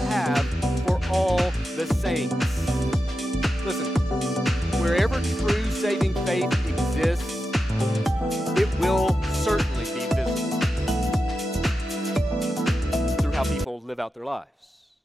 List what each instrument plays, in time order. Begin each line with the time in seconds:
Already playing: ambient pad G3 C4 E4 A4 D5 G5, string machine D5 D6
0.00 synth stab C3 G3 B3
0.11 closed hi-hat, open hi-hat
0.26 synth stab C3 G3 B3, closed hi-hat
0.36 kick, snare, clap, closed hi-hat
0.51 analog synth bass E2, closed hi-hat
0.62 analog synth bass C2, synth stab C3 G3 B3, closed hi-hat, open hi-hat
0.77 closed hi-hat
0.88 analog synth bass E2, kick, closed hi-hat
1.02 snare, clap
1.13 snare, closed hi-hat, open hi-hat
1.28 analog synth bass A1, snare, closed hi-hat
1.39 kick, snare, clap, closed hi-hat
1.53 analog synth bass A1, snare, closed hi-hat
1.64 snare, closed hi-hat, open hi-hat
1.79 snare, closed hi-hat
1.90 analog synth bass A1, kick, closed hi-hat
2.04 synth stab C3 G3 B3, snare
2.16 closed hi-hat, open hi-hat
2.31 synth stab C3 G3 B3, closed hi-hat
2.41 kick, snare, clap, closed hi-hat
2.56 analog synth bass E2, closed hi-hat
2.67 analog synth bass C2, synth stab C3 G3 B3, closed hi-hat, open hi-hat
2.82 closed hi-hat
2.93 kick, closed hi-hat
3.08 snare
3.19 closed hi-hat, open hi-hat
3.33 analog synth bass G1, closed hi-hat
3.44 kick, snare, clap, closed hi-hat
3.59 closed hi-hat
3.70 closed hi-hat, open hi-hat
3.85 snare, closed hi-hat
3.95 analog synth bass A1, kick, closed hi-hat
4.10 synth stab C3 G3 B3
4.21 closed hi-hat, open hi-hat
4.36 synth stab C3 G3 B3, closed hi-hat
4.46 kick, snare, clap, closed hi-hat
4.62 analog synth bass E2, closed hi-hat
4.72 analog synth bass C2, synth stab C3 G3 B3, closed hi-hat, open hi-hat
4.87 closed hi-hat
4.98 analog synth bass E2, kick, closed hi-hat
5.13 snare, clap
5.24 snare, closed hi-hat, open hi-hat
5.39 analog synth bass A1, snare, closed hi-hat
5.49 kick, snare, clap, closed hi-hat
5.64 analog synth bass A1, snare, closed hi-hat
5.75 snare, closed hi-hat, open hi-hat
5.89 snare, closed hi-hat
6.01 analog synth bass A1, kick, closed hi-hat
6.15 synth stab C3 G3 B3, snare
6.26 closed hi-hat, open hi-hat
6.41 synth stab C3 G3 B3, closed hi-hat
6.52 kick, snare, clap, closed hi-hat
6.67 analog synth bass E2, closed hi-hat
6.78 analog synth bass C2, synth stab C3 G3 B3, closed hi-hat, open hi-hat
6.93 closed hi-hat
7.03 kick, closed hi-hat
7.19 snare
7.29 closed hi-hat, open hi-hat
7.44 closed hi-hat
7.54 kick, snare, clap, closed hi-hat
7.69 analog synth bass A2, closed hi-hat
7.79 synth stab C3 G3 C4, closed hi-hat, open hi-hat
7.94 snare, closed hi-hat
8.06 analog synth bass G1, ambient pad D4 E4 B4, string machine E5 E6, synth pluck G5, kick, closed hi-hat, shaker
8.21 synth stab E3 A3 B3
8.31 closed hi-hat, open hi-hat, shaker
8.46 synth stab E3 A3 B3, ambient pad A4, closed hi-hat, shaker
8.57 kick, snare, clap, closed hi-hat, shaker
8.72 analog synth bass D2, closed hi-hat
8.82 analog synth bass B1, synth stab E3 A3 B3, synth pluck A5, closed hi-hat, open hi-hat, shaker
8.94 ambient pad G4, closed hi-hat
8.98 shaker
9.08 analog synth bass D2, kick, closed hi-hat, shaker
9.23 snare, clap
9.34 snare, closed hi-hat, open hi-hat, shaker
9.49 analog synth bass G1, snare, closed hi-hat, shaker
9.59 kick, snare, clap, closed hi-hat, shaker
9.75 analog synth bass G1, snare, closed hi-hat
9.85 snare, closed hi-hat, open hi-hat, shaker
10.00 snare, closed hi-hat, shaker
10.11 analog synth bass G1, synth pluck E5, kick, closed hi-hat, shaker
10.26 synth stab E3 A3 B3, snare
10.36 closed hi-hat, open hi-hat, shaker
10.51 synth stab E3 A3 B3, closed hi-hat, shaker
10.62 kick, snare, clap, closed hi-hat, shaker
10.77 analog synth bass D2, closed hi-hat
10.88 analog synth bass B1, synth stab E3 A3 B3, synth pluck F#5, closed hi-hat, open hi-hat, shaker
11.03 closed hi-hat, shaker
11.13 kick, closed hi-hat, shaker
11.28 snare
11.39 closed hi-hat, open hi-hat, shaker
11.53 analog synth bass E1, closed hi-hat, shaker
11.64 kick, snare, clap, closed hi-hat, shaker
11.80 closed hi-hat
11.90 closed hi-hat, open hi-hat, shaker
12.05 snare, closed hi-hat, shaker
12.15 analog synth bass G1, synth pluck D5, kick, closed hi-hat, shaker
12.31 synth stab E3 A3 B3
12.42 closed hi-hat, open hi-hat, shaker
12.56 synth stab E3 A3 B3, closed hi-hat, shaker
12.67 kick, snare, clap, closed hi-hat, shaker
12.82 analog synth bass D2, closed hi-hat
12.93 analog synth bass B1, synth stab E3 A3 B3, synth pluck E5, closed hi-hat, open hi-hat, shaker
13.08 closed hi-hat, shaker
13.19 analog synth bass D2, kick, closed hi-hat, shaker
13.33 snare, clap
13.44 snare, closed hi-hat, open hi-hat, shaker
13.59 analog synth bass G1, snare, closed hi-hat, shaker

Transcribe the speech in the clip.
have for all the saints. Listen, wherever true saving faith exists, it will certainly be visible through how people live out their lives.